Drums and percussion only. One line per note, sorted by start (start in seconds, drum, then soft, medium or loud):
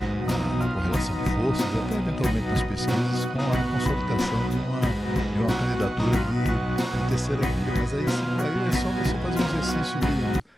0.29 snare loud
0.29 open hi-hat soft
0.29 shaker medium
0.61 shaker medium
0.93 kick medium
0.93 open hi-hat medium
0.93 shaker loud
1.26 kick medium
1.26 shaker medium
1.59 snare loud
1.59 open hi-hat medium
1.59 shaker medium
1.91 shaker medium
2.23 kick loud
2.23 open hi-hat soft
2.23 shaker loud
2.55 kick medium
2.55 shaker medium
2.88 snare loud
2.88 open hi-hat soft
2.88 shaker medium
3.21 shaker medium
3.38 snare soft
3.52 kick medium
3.52 open hi-hat soft
3.52 shaker medium
3.86 kick medium
3.86 shaker medium
4.18 snare loud
4.18 open hi-hat soft
4.18 shaker medium
4.51 shaker medium
4.82 kick loud
4.82 open hi-hat soft
4.82 shaker medium
5.16 kick medium
5.16 snare soft
5.16 shaker medium
5.48 snare loud
5.48 open hi-hat soft
5.48 shaker medium
5.80 shaker medium
5.98 snare soft
6.13 kick medium
6.13 open hi-hat soft
6.13 shaker medium
6.46 kick medium
6.46 shaker medium
6.78 snare loud
6.78 open hi-hat medium
6.78 shaker medium
7.11 shaker medium
7.43 kick loud
7.43 open hi-hat medium
7.43 shaker medium
7.76 kick medium
7.76 shaker medium
8.07 snare loud
8.07 open hi-hat soft
8.07 shaker medium
8.39 shaker medium
8.72 kick medium
8.72 open hi-hat soft
8.72 shaker loud
9.04 kick medium
9.04 shaker medium
9.37 snare loud
9.37 open hi-hat medium
9.37 shaker medium
9.69 shaker medium
10.01 kick loud
10.01 open hi-hat medium
10.01 shaker loud
10.34 kick medium
10.34 shaker medium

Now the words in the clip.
na, na, correlação de forças e até eventualmente nas pesquisas com a consolidação de uma, de uma candidatura de, de terceira via. Mas aí, se, aí é só você fazer um exercício de.